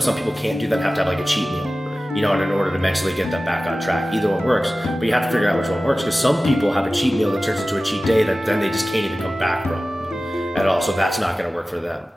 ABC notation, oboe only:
X:1
M:7/8
L:1/16
Q:1/4=131
K:Ddor
V:1 name="Oboe"
c4 z2 e4 d4 | c3 B A2 c4 c4 | a4 g6 e2 f2 | g2 e2 d2 e4 e4 |
f4 z3 d f2 e2 d2 | A8- A2 e4 | d4 c4 d2 c2 B2 |]